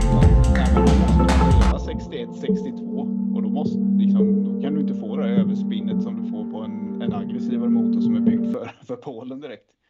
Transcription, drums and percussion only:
0.01 closed hi-hat medium
0.12 high conga medium
0.22 finger snap soft
0.22 kick loud
0.22 closed hi-hat medium
0.22 low conga medium
0.44 closed hi-hat medium
0.55 finger snap medium
0.65 closed hi-hat medium
0.76 high conga medium
0.87 snare loud
0.87 closed hi-hat medium
0.98 high conga medium
1.08 closed hi-hat medium
1.08 high conga loud
1.08 low conga medium
1.30 clap loud
1.30 closed hi-hat medium
1.51 kick medium
1.51 closed hi-hat medium
1.62 clap medium
1.94 closed hi-hat medium
2.15 closed hi-hat medium
2.37 closed hi-hat medium
2.58 closed hi-hat medium
2.79 closed hi-hat soft
3.01 closed hi-hat medium
3.22 open hi-hat medium
3.44 closed hi-hat medium
3.65 closed hi-hat soft
3.87 closed hi-hat medium
4.08 closed hi-hat soft
4.29 closed hi-hat medium
4.51 closed hi-hat soft
4.72 closed hi-hat medium
4.94 open hi-hat medium
5.15 closed hi-hat medium
5.37 closed hi-hat soft
5.58 closed hi-hat medium
5.79 closed hi-hat soft
6.01 closed hi-hat medium
6.22 closed hi-hat soft
6.44 closed hi-hat medium
6.65 open hi-hat medium
6.87 closed hi-hat medium
7.08 closed hi-hat soft
7.30 closed hi-hat medium
7.51 closed hi-hat soft
7.73 closed hi-hat medium
7.94 closed hi-hat soft
8.15 closed hi-hat medium
8.37 open hi-hat medium

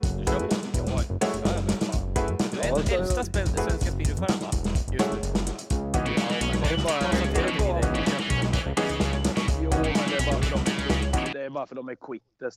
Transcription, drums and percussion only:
0.03 kick loud
0.03 closed hi-hat soft
0.03 closed hi-hat medium
0.27 kick medium
0.27 closed hi-hat medium
0.39 closed hi-hat soft
0.50 snare loud
0.50 closed hi-hat medium
0.50 closed hi-hat soft
0.63 snare soft
0.63 closed hi-hat soft
0.74 kick medium
0.74 closed hi-hat medium
0.87 snare soft
0.87 closed hi-hat soft
0.97 kick loud
0.97 closed hi-hat soft
0.97 closed hi-hat medium
1.22 snare soft
1.22 closed hi-hat medium
1.22 open hi-hat medium
1.33 closed hi-hat soft
1.45 snare loud
1.45 closed hi-hat soft
1.45 closed hi-hat medium
1.57 snare soft
1.57 closed hi-hat soft
1.69 snare loud
1.69 closed hi-hat medium
1.81 snare loud
1.81 closed hi-hat medium
1.81 closed hi-hat soft
1.92 kick loud
1.92 closed hi-hat soft
1.92 closed hi-hat medium
2.16 kick medium
2.16 closed hi-hat medium
2.28 closed hi-hat soft
2.39 snare loud
2.39 closed hi-hat soft
2.39 closed hi-hat medium
2.52 snare medium
2.52 closed hi-hat soft
2.63 closed hi-hat medium
2.75 snare soft
2.75 closed hi-hat soft
2.86 kick loud
2.86 closed hi-hat medium
2.86 closed hi-hat soft
3.10 kick loud
3.10 closed hi-hat medium
3.22 closed hi-hat soft
3.34 kick medium
3.34 closed hi-hat medium
3.34 closed hi-hat soft
3.46 kick loud
3.46 closed hi-hat medium
3.46 closed hi-hat soft
3.57 closed hi-hat medium
3.69 kick medium
3.69 closed hi-hat medium
3.69 closed hi-hat soft
3.81 kick loud
3.81 closed hi-hat soft
3.81 closed hi-hat medium
4.05 kick medium
4.05 closed hi-hat medium
4.17 closed hi-hat soft
4.28 snare loud
4.28 closed hi-hat medium
4.28 closed hi-hat soft
4.41 snare medium
4.41 closed hi-hat soft
4.52 kick medium
4.52 closed hi-hat medium
4.64 snare medium
4.64 closed hi-hat soft
4.75 kick loud
4.75 closed hi-hat soft
4.75 closed hi-hat medium
4.88 closed hi-hat soft
4.99 snare loud
4.99 closed hi-hat medium
5.11 snare soft
5.11 closed hi-hat soft
5.23 closed hi-hat soft
5.23 closed hi-hat medium
5.35 snare loud
5.35 closed hi-hat medium
5.35 closed hi-hat soft
5.47 snare soft
5.47 closed hi-hat medium
5.58 closed hi-hat medium
5.58 closed hi-hat soft
5.70 kick loud
5.70 closed hi-hat soft
5.70 closed hi-hat medium
5.94 kick medium
5.94 closed hi-hat medium
6.06 closed hi-hat soft
6.17 snare loud
6.17 closed hi-hat loud
6.17 closed hi-hat soft
6.30 snare medium
6.30 closed hi-hat soft
6.41 closed hi-hat medium
6.53 snare soft
6.53 closed hi-hat soft
6.65 kick loud
6.65 closed hi-hat soft
6.65 closed hi-hat medium
6.77 snare medium
6.88 closed hi-hat medium
7.01 snare soft
7.01 closed hi-hat soft
7.12 snare loud
7.12 closed hi-hat soft
7.12 closed hi-hat medium
7.24 snare soft
7.24 closed hi-hat soft
7.35 kick medium
7.35 closed hi-hat medium
7.48 closed hi-hat soft
7.59 kick loud
7.59 closed hi-hat medium
7.59 closed hi-hat soft
7.82 kick medium
7.82 closed hi-hat medium
7.95 closed hi-hat soft
8.06 snare loud
8.06 closed hi-hat soft
8.06 closed hi-hat medium
8.19 snare soft
8.19 closed hi-hat soft
8.30 kick medium
8.30 closed hi-hat medium
8.42 snare medium
8.42 closed hi-hat soft
8.53 kick loud
8.53 closed hi-hat soft
8.53 closed hi-hat medium
8.77 snare medium
8.77 closed hi-hat medium
8.77 open hi-hat medium
8.89 closed hi-hat soft
9.00 snare loud
9.00 closed hi-hat soft
9.00 closed hi-hat medium
9.13 snare soft
9.13 closed hi-hat soft
9.24 snare loud
9.24 closed hi-hat medium
9.37 snare loud
9.37 closed hi-hat soft
9.37 closed hi-hat medium
9.48 kick loud
9.48 closed hi-hat soft
9.48 closed hi-hat medium
9.72 kick loud
9.72 closed hi-hat medium
9.84 closed hi-hat soft
9.95 snare loud
9.95 closed hi-hat medium
9.95 closed hi-hat soft
10.06 snare medium
10.06 closed hi-hat soft
10.19 closed hi-hat medium
10.31 snare soft
10.31 closed hi-hat soft
10.43 kick loud
10.43 closed hi-hat medium
10.43 closed hi-hat soft
10.55 snare medium
10.66 snare loud
10.66 closed hi-hat medium
10.78 snare soft
10.78 closed hi-hat soft
10.90 snare loud
10.90 closed hi-hat medium
10.90 closed hi-hat soft
11.01 snare soft
11.01 closed hi-hat soft
11.13 kick medium
11.13 closed hi-hat medium
11.26 closed hi-hat soft

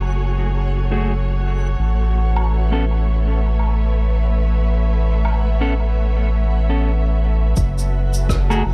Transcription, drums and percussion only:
2.36 low woodblock medium
3.59 low woodblock medium
5.25 low woodblock medium
7.56 kick loud
7.56 shaker medium
7.78 shaker soft
8.13 shaker medium
8.29 kick loud
8.29 cross-stick medium
8.29 shaker medium
8.50 low woodblock medium
8.50 shaker soft

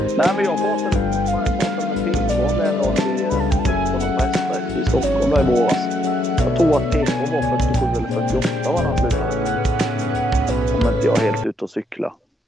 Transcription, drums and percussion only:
0.09 maracas soft
0.23 finger snap medium
0.23 closed hi-hat medium
0.23 maracas medium
0.25 finger snap medium
0.25 snare loud
0.44 maracas soft
0.57 open hi-hat soft
0.57 maracas soft
0.78 maracas soft
0.92 kick loud
0.92 closed hi-hat medium
0.92 maracas medium
1.12 maracas soft
1.26 closed hi-hat medium
1.26 maracas soft
1.46 kick medium
1.46 maracas soft
1.60 finger snap medium
1.60 snare loud
1.60 closed hi-hat medium
1.60 maracas medium
1.80 maracas soft
1.96 closed hi-hat medium
2.14 kick medium
2.14 maracas medium
2.28 closed hi-hat medium
2.28 maracas medium
2.49 maracas soft
2.65 closed hi-hat medium
2.83 maracas soft
2.96 finger snap medium
2.96 closed hi-hat medium
2.96 maracas medium
2.98 finger snap medium
2.98 snare loud
3.17 maracas soft
3.31 open hi-hat soft
3.31 maracas soft
3.52 kick loud
3.52 maracas soft
3.65 kick loud
3.65 closed hi-hat medium
3.65 maracas medium
3.86 maracas soft
4.00 closed hi-hat medium
4.00 maracas soft
4.19 kick medium
4.19 closed hi-hat soft
4.19 maracas soft
4.34 finger snap medium
4.34 snare loud
4.34 closed hi-hat medium
4.34 maracas medium
4.53 maracas soft
4.69 closed hi-hat medium
4.87 kick medium
4.87 maracas medium
5.02 closed hi-hat medium
5.02 maracas medium
5.22 maracas soft
5.36 kick medium
5.36 closed hi-hat medium
5.56 maracas soft
5.69 finger snap medium
5.69 closed hi-hat medium
5.69 maracas medium
5.71 finger snap medium
5.71 snare loud
5.91 maracas soft
6.03 closed hi-hat medium
6.03 maracas soft
6.24 maracas soft
6.38 kick loud
6.38 closed hi-hat medium
6.38 maracas medium
6.58 maracas soft
6.73 closed hi-hat medium
6.73 maracas soft
6.92 kick medium
6.92 maracas soft
7.06 finger snap medium
7.06 snare loud
7.06 closed hi-hat medium
7.06 maracas medium
7.26 maracas soft
7.42 closed hi-hat medium
7.60 kick medium
7.60 maracas medium
7.74 kick medium
7.74 closed hi-hat medium
7.74 maracas medium
7.94 maracas soft
8.11 closed hi-hat medium
8.28 maracas soft
8.42 finger snap medium
8.42 closed hi-hat medium
8.42 maracas medium
8.44 finger snap medium
8.44 snare loud
8.63 maracas soft
8.77 closed hi-hat medium
8.77 maracas soft
8.97 kick medium
8.97 maracas soft
9.10 kick loud
9.10 closed hi-hat medium
9.10 maracas medium
9.31 maracas soft
9.45 closed hi-hat medium
9.45 maracas soft
9.65 kick medium
9.65 closed hi-hat soft
9.65 maracas soft
9.80 finger snap medium
9.80 snare loud
9.80 closed hi-hat medium
9.80 maracas medium
9.99 closed hi-hat soft
9.99 maracas soft
10.15 closed hi-hat medium
10.32 kick medium
10.32 maracas medium
10.47 closed hi-hat medium
10.47 maracas medium
10.67 maracas soft
10.81 kick medium
10.81 closed hi-hat medium
11.01 maracas soft
11.15 finger snap medium
11.15 snare loud
11.15 closed hi-hat medium
11.15 maracas medium
11.36 maracas soft

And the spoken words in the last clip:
Nej, men jag pratade, fan, jag pratade med PK om det en dag när vi eh, åkte på någon pressträff i Stockholm där i våras. Jag tror att PK var 47 eller 48 var när han slutade. Mm. Om inte jag är helt ute och cyklar.